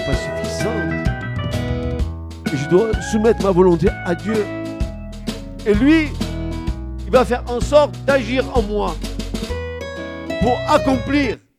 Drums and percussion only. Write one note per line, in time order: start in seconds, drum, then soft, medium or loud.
0.12 kick medium
0.12 snare medium
0.43 snare medium
0.59 hi-hat pedal medium
0.59 high tom medium
0.90 high tom medium
1.06 kick loud
1.06 mid tom medium
1.21 mid tom medium
1.36 mid tom medium
1.44 mid tom medium
1.53 hi-hat pedal medium
1.53 mid tom loud
1.68 floor tom medium
1.83 floor tom loud
1.91 floor tom medium
1.99 kick medium
1.99 snare soft
2.30 snare soft
2.46 snare loud
2.46 hi-hat pedal medium
2.77 snare soft
2.93 kick loud
2.93 snare soft
3.24 snare soft
3.40 snare medium
3.40 hi-hat pedal medium
3.71 snare soft
3.87 kick medium
3.87 snare soft
4.18 snare soft
4.34 snare medium
4.34 hi-hat pedal medium
4.64 snare soft
4.80 kick loud
4.80 snare soft
5.12 snare soft
5.28 snare medium
5.28 hi-hat pedal medium
5.58 snare soft
5.74 kick medium
5.74 snare soft
6.05 snare soft
6.13 snare soft
6.20 snare loud
6.20 hi-hat pedal medium
6.51 snare soft
6.67 kick medium
6.67 snare soft
6.98 snare soft
7.15 snare medium
7.15 hi-hat pedal medium
7.46 snare soft
7.62 kick loud
7.62 snare soft
7.92 snare soft
8.09 snare medium
8.09 hi-hat pedal medium
8.40 snare soft
8.56 kick loud
8.56 snare soft
8.87 snare medium
9.03 snare medium
9.03 hi-hat pedal medium
9.19 snare medium
9.34 snare medium
9.42 snare medium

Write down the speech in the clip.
pas suffisante. Et je dois soumettre ma volonté à Dieu. Et lui, il va faire en sorte d'agir en moi pour accomplir